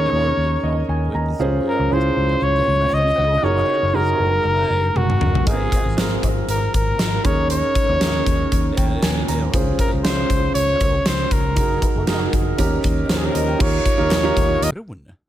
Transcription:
Already playing: C#4 D#4 G#4 A#4 C#5
0.12 D#2
0.37 D#2
0.63 D#2 D#5
0.89 D#2 G#5
1.14 D#2 A#5
1.39 C#2 C#4 F4 G#4 C5
1.69 A#4
1.79 C#2
1.90 C#2 C#4 E4 G#4 C5
1.97 F4
2.16 C#2
2.42 C#2 C#5
2.67 C#2
2.92 C#2 D#5
3.18 C#2
3.42 F#1 D#4 F#4 G#4 A#4 C#5
3.83 F#1
3.93 F#1 D#4 F#4 G#4 A#4
4.20 F#1
4.45 F#1
4.70 F#1
4.95 F#1 F#4, high tom
5.10 mid tom
5.21 F#1, mid tom
5.35 floor tom
5.46 G#1 B3 F4 G#4 A#4, kick, closed hi-hat
5.52 C4
5.72 kick, closed hi-hat
5.86 G#1
5.96 G#1 C4 F4 G#4 A#4, snare, closed hi-hat
6.23 G#1, kick, closed hi-hat
6.48 G#1 A#4, closed hi-hat
6.74 G#1 A#4, kick, closed hi-hat
6.99 G#1, snare, closed hi-hat
7.24 D#2 C#4 D#4 G#4 A#4 C#5, kick, closed hi-hat
7.50 C#5, closed hi-hat
7.75 kick, closed hi-hat
7.89 D#2
8.00 D#2 C#4 D#4 G#4 A#4, snare, closed hi-hat
8.26 D#2, kick, closed hi-hat
8.52 D#2, kick, closed hi-hat
8.77 D#2 G5, kick, closed hi-hat
9.02 D#2 G#5, snare, closed hi-hat
9.28 D#2 A#5, closed hi-hat
9.53 C#2 C#4 F4 G#4 C5, kick, closed hi-hat
9.79 A#4, kick, closed hi-hat
9.93 C#2
10.04 C#2 C#4 F4 G#4 C5, snare, closed hi-hat
10.30 C#2, kick, closed hi-hat
10.55 C#2 C#5, closed hi-hat
10.81 C#2, kick, closed hi-hat
11.05 C#2 C5, snare, closed hi-hat
11.31 C#2 A#4, kick, closed hi-hat
11.56 F#1 D#4 F#4 G#4 A#4, kick, closed hi-hat
11.82 kick, closed hi-hat
11.96 F#1
12.07 F#1 D#4 F#4 G#4 A#4, snare, closed hi-hat
12.33 F#1, kick, closed hi-hat
12.58 D#2 C#4 D#4 G4 A#4, kick, closed hi-hat
12.84 D#2, kick, closed hi-hat
13.09 D#2 G4 A#4 C5, snare, closed hi-hat
13.17 G#4
13.23 G4 A#4 C#5
13.34 D#2 A#4 D#5, closed hi-hat
13.48 C#5 G5
13.58 D#2 D#4 F4 G4 A#4 C#5, kick, crash
13.86 kick, closed hi-hat
13.98 D#2 D#4 F4 G4 A#4
14.11 D#2, snare, clap, closed hi-hat
14.23 D#4 F4 G4 A#4
14.37 D#2, kick, closed hi-hat
14.62 D#2 D#5, closed hi-hat

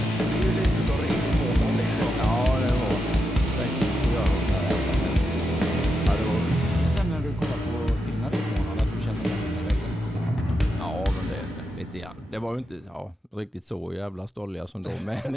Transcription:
Already playing: A2 E3 C#4 E4
0.00 A3
0.19 A1 A2 E3 A3 C#4 E4, snare, ride
0.41 A1 A3 C#4 E4, kick, snare, ride
0.64 A1, kick, ride
0.87 E2 A3 C#4 E4, kick, ride
1.09 A1 E3 A3 C#4 E4, snare, ride
1.33 A1, kick, ride
1.55 A1 A2 E3 A3 C#4 E4, kick, ride
1.77 A3 C#4 E4, ride
1.99 A1 A2 E3 A3 C#4 E4, snare, ride
2.23 A1 A3 C#4 E4, kick, ride
2.46 G2, kick, ride
2.68 A1 A3 C#4 E4, kick, ride
2.90 A1 E3 A3 C#4 E4, snare, ride
3.14 kick, ride
3.35 C2 C3 E3 G3 C4 E4, kick, crash
3.58 C3 G3 C4 E4, ride
3.81 C2 C3 E3 G3 C4 E4, snare, ride
4.04 C2 G3 C4 E4, kick, ride
4.26 C2, kick, ride
4.48 G2 G3 C4 E4, kick, ride
4.69 C2 E3 G3 C4 E4, snare, ride
4.94 C2, kick, ride
5.14 E1 E3 G#3 B3 E4, kick, ride
5.36 G#3 B3 E4, ride
5.59 E1 E3 G#3 B3 E4, snare, ride
5.83 E1 G#3 B3 E4, kick, snare, ride
6.06 D2, kick, snare
6.28 E1 G#3 B3 E4, high tom
6.50 E1 E3 G#3 B3 E4, mid tom
6.64 mid tom
6.75 floor tom
6.86 floor tom
6.97 A1, kick, open hi-hat
7.19 A1
7.42 A1, snare, open hi-hat
7.64 E1
7.88 A1, kick, open hi-hat
8.10 A1
8.32 A2, snare, open hi-hat
8.45 snare
8.56 E2, kick
8.79 A1, kick, open hi-hat
9.01 A1
9.14 snare
9.23 A1, snare, open hi-hat
9.46 E1
9.70 A1, kick, open hi-hat
9.93 A1
10.15 A2, high tom
10.27 mid tom
10.38 E2, mid tom
10.49 floor tom
10.60 A1, kick, snare
11.06 A1, kick, crash

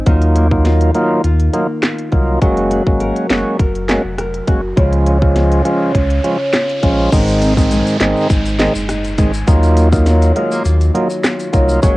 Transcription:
Already playing: C4 D#4
0.06 D#2 D#3 F#3 A#3 D#4 F4, kick, closed hi-hat
0.22 closed hi-hat
0.36 A#3, closed hi-hat
0.51 F#3 A#3 D#4 F4, kick
0.65 F4, snare, closed hi-hat
0.81 closed hi-hat
0.95 F#3 A#3 D#4 F4, closed hi-hat
1.24 D#2 F4, closed hi-hat
1.40 closed hi-hat
1.53 F#3 A#3 D#4 F4, closed hi-hat
1.83 F4, cross-stick, snare, clap, closed hi-hat
1.99 closed hi-hat
2.12 C2 F#3 A#3 D#4 F4, kick, closed hi-hat
2.41 F#1 F#3 G#3 A#3 C#4 F#4, kick, closed hi-hat, riser
2.57 closed hi-hat
2.71 F#4, closed hi-hat
2.87 G#1 G#3 A#3 C#4 F#4, kick
3.00 A#4, closed hi-hat
3.16 closed hi-hat
3.30 F#1 G#3 A#3 C#4 F#4, snare, clap, closed hi-hat
3.59 F#1 A#4, kick, closed hi-hat
3.75 closed hi-hat
3.88 G#3 A#3 C#4 F#4, snare, clap, closed hi-hat
4.04 F1
4.18 A#4, cross-stick, closed hi-hat
4.34 closed hi-hat
4.47 F#1 G#3 A#3 C#4 F#4, kick, closed hi-hat
4.76 C#2 C#3 F3 G#3 C#4 F4, kick, closed hi-hat
4.93 closed hi-hat
5.06 C#4, closed hi-hat
5.22 F3 G#3 C#4 F4, kick
5.36 F4, snare, closed hi-hat
5.52 closed hi-hat
5.65 F3 G#3 C#4 F4, closed hi-hat
5.95 C#2 F4, kick, closed hi-hat
6.10 closed hi-hat
6.24 F3 G#3 C#4 F4, closed hi-hat
6.53 F4, cross-stick, snare, clap, closed hi-hat
6.69 closed hi-hat
6.82 A#1 F3 G#3 C#4 F4, kick, closed hi-hat
7.12 G#1 G#2 D#3 G#3 C4 D#4, kick, closed hi-hat, crash, downlifter, shaker
7.28 closed hi-hat, shaker
7.42 C4, closed hi-hat, shaker
7.57 A#1 D#3 G#3 C4 D#4, kick, shaker
7.71 G#3, closed hi-hat, shaker
7.87 closed hi-hat, shaker
8.00 G#1 D#3 G#3 C4 D#4, snare, clap, closed hi-hat
8.16 shaker
8.30 G#1 D#4, kick, closed hi-hat, shaker
8.45 closed hi-hat, shaker
8.59 D#3 G#3 C4 D#4, snare, clap, closed hi-hat
8.75 F#1, shaker
8.89 D#4, cross-stick, closed hi-hat, shaker
9.04 closed hi-hat, shaker
9.18 G#1 D#3 G#3 C4 D#4, kick, closed hi-hat, shaker
9.34 shaker
9.47 D#2 D#3 F#3 A#3 D#4 F4, kick, closed hi-hat, shaker
9.63 closed hi-hat, shaker
9.77 A#3, closed hi-hat, shaker
9.92 F#3 A#3 D#4 F4, kick, shaker
10.06 F#3, snare, closed hi-hat, shaker
10.22 closed hi-hat, shaker
10.36 F#3 G#3 A#3 D#4 F4, closed hi-hat
10.52 A#3, shaker
10.65 D#2 F4, closed hi-hat, shaker
10.81 closed hi-hat, shaker
10.94 F#3 A#3 D#4 F4, closed hi-hat
11.10 shaker
11.24 F4, cross-stick, snare, clap, closed hi-hat, shaker
11.39 closed hi-hat, shaker
11.53 C2 F#3 A#3 D#4 F4, kick, closed hi-hat, shaker
11.69 shaker
11.82 F#1 F#3 G#3 A#3 C#4 F#4, kick, closed hi-hat, shaker

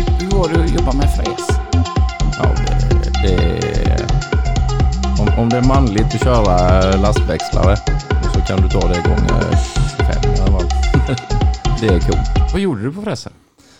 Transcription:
0.07 kick, low woodblock
0.20 F5, closed hi-hat, shaker
0.31 F1, closed hi-hat, low conga, low woodblock
0.44 G#4, shaker
0.55 kick, cross-stick, low woodblock
0.67 F1, shaker
0.78 F1 F4, kick, closed hi-hat, low woodblock
0.91 shaker
1.02 F4, kick, low woodblock
1.14 C2, shaker
1.25 F4, closed hi-hat, low woodblock
1.38 F4, shaker
1.49 F4, kick, cross-stick, low woodblock
1.73 F2 F4, closed hi-hat, low woodblock
1.85 F4, shaker
1.96 kick, low woodblock
2.09 F5, closed hi-hat, shaker
2.20 F1, closed hi-hat, low conga, low woodblock
2.33 F5, shaker
2.44 kick, cross-stick, low woodblock
2.56 F1 G#4, shaker
2.67 F1, closed hi-hat, low woodblock
2.80 shaker
2.91 F4, kick, low woodblock
3.03 C2, shaker
3.14 F5, closed hi-hat, low woodblock
3.27 F1, shaker
3.38 F5, kick, cross-stick, low woodblock
3.62 G#4, closed hi-hat, low woodblock
3.74 D#1, shaker
3.85 kick, low woodblock
3.98 F4, closed hi-hat, shaker
4.09 F1, closed hi-hat, low conga, low woodblock
4.22 F5, shaker
4.33 kick, cross-stick, low woodblock
4.45 F1 F5, shaker
4.56 F1, kick, closed hi-hat, low woodblock
4.69 G#4, shaker
4.80 kick, low woodblock
4.92 C2, shaker
5.03 F4, closed hi-hat, low woodblock
5.16 F1, shaker
5.27 F5, kick, cross-stick, low woodblock
5.51 F5, closed hi-hat, low woodblock
5.63 D#1, shaker
5.74 G#4, kick, low woodblock
5.87 closed hi-hat, shaker
5.98 F1, closed hi-hat, low conga, low woodblock
6.11 F4, shaker
6.22 kick, cross-stick, low woodblock
6.34 F1 F5, shaker
6.45 F1, closed hi-hat, low woodblock
6.58 F5, shaker
6.69 kick, low woodblock
6.81 C2 G#4, shaker
6.92 closed hi-hat, low woodblock
7.05 F1, shaker
7.16 F4, kick, cross-stick, low woodblock
7.40 F5, closed hi-hat, low woodblock
7.52 D#1, shaker
7.63 F5, kick, low woodblock
7.76 closed hi-hat, shaker
7.87 F1 G#4, closed hi-hat, low conga, low woodblock
8.00 shaker
8.11 kick, cross-stick, low woodblock
8.23 F1 F4, shaker
8.34 F1, kick, closed hi-hat, low woodblock
8.47 F5, closed hi-hat, shaker
8.58 kick, low woodblock
8.70 F1 F5, shaker
8.81 F1, closed hi-hat, low woodblock
8.94 G#4, shaker
9.05 kick, cross-stick, low woodblock
9.18 A#1, cross-stick, shaker
9.29 F1 F4, cross-stick, closed hi-hat, low woodblock
9.41 cross-stick, shaker
9.52 F4, kick, crash, low woodblock
9.65 closed hi-hat, shaker
9.76 F1 F5, closed hi-hat, low conga, low woodblock
9.89 shaker
9.99 F5, kick, cross-stick, low woodblock
10.12 F1, shaker
10.23 F1 G#4, closed hi-hat, low woodblock
10.36 shaker
10.47 kick, low woodblock
10.59 C2 F4, shaker
10.70 closed hi-hat, low woodblock
10.83 F1 F5, shaker
10.94 kick, cross-stick, low woodblock
11.07 F5
11.18 closed hi-hat, low woodblock
11.30 D#1 G#4, shaker
11.41 kick, low woodblock
11.54 closed hi-hat, shaker
11.65 F1 F4, closed hi-hat, low conga, low woodblock
11.77 shaker
11.88 F5, kick, cross-stick, low woodblock
12.01 F1, shaker
12.12 F1 F5, kick, closed hi-hat, low woodblock
12.25 shaker
12.36 G#4, kick, low woodblock
12.48 C2, shaker

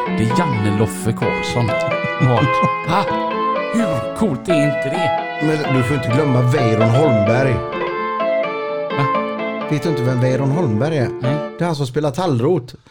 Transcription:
Already playing: B2
0.06 F#3 B3 D#4 F4 A4
0.29 F#3 B3 D#4 G#4 B4
0.53 F#2 F#4 A4
0.76 F#3 B3 D#4
0.99 B2
1.22 F#3 B3 D#4 G#4 B4
1.46 E3
1.68 B3 E4 G#4 C5 E5
1.91 B3 E4 G#4 B4 D5
2.15 B2
2.37 B2 E4 G#4 C5
2.62 E3
2.85 B3 E4 G#4
3.07 A2 E4 B4
3.31 C#4 E4 A4 C5
3.54 C#4 E4 A4 B4 D5
3.79 E2 C#5 E5
4.01 C#4 E4 A4
4.26 A2
4.48 C#4 E4 A4 B4 E5
4.71 E2
4.94 B3 E4 G#4 E5 G#5
5.18 E3 B3 G#4 B4 F5
5.41 B2
5.64 B3 E4 G#4 B4 E5
5.89 E2
6.10 B3 E4 G#4 A4 D5
6.34 D3
6.56 D4 F4 A4 D5 F5
6.80 D4 F4 A4 C5 E5
6.88 D5 F5
6.94 C5 E5
7.03 A2
7.26 D4 F4 A4 D5
7.51 D3
7.72 D4 F4 A4 C5
7.81 G#4 B4
7.87 A4 C5
7.98 A2
8.20 C#4 E4 A4 C5 E5
8.43 C#3 E4 A4 D5
8.68 E2
8.90 C#4 E4 A4 C5
9.13 A2 A4 D5
9.37 C#4 E4 A4 C5 E5
9.60 D3 A4 D5
9.83 D4 F4 A4
10.06 D4 F4 A4
10.29 A2
10.52 D4 F4 A4
10.76 D3
10.99 D4 F4 A4
11.22 D3 A3 D4 F4 A4 D5

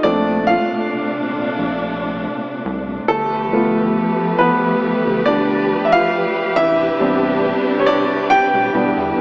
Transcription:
Already playing: A3
0.03 A#1 A#2 C3 A3 C4 D4 D5
0.47 F4 F5
1.35 A#1
1.58 A#1
2.65 C2
3.08 G1 F3 A3 G4 A4 B4
3.53 A3 B3 F4
4.39 B3 B4
4.83 G1
5.06 G1
5.26 D4 D5
5.85 E5
5.92 F4 F5
6.56 A1 C3 D4 E4 E5
7.00 A1 G3 B3 C4 D4
7.79 C#5
7.86 D4 D5
8.30 E1 G4 G5
8.54 E1
8.74 E1 D3 G3 B3 D4 E4
8.97 E2
9.17 B1

